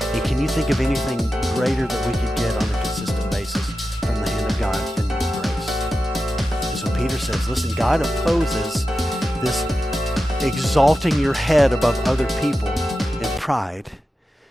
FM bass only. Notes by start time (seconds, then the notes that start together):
Already playing: A1
0.25 A1
0.48 A1
0.95 A1
1.43 E2
1.79 A1
2.13 A1
2.37 A1
2.84 A1
3.32 A1
3.68 A1
4.03 A1
4.26 A1
4.73 A1
5.21 E2
5.57 A1
5.91 A1
6.15 A1
6.62 A1
7.22 A1
7.57 E2
7.80 A1
8.04 A1
8.51 A1
8.99 E2
9.35 A1
9.69 A1
9.93 A1
10.40 A1
10.88 A1
11.24 A1
11.58 A1
11.82 A1
12.29 A1
12.76 E2
13.13 A1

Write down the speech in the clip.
And can you think of anything greater that we could get on a consistent basis from the hand of God than more grace? And so Peter says, listen, God opposes this exalting your head above other people in pride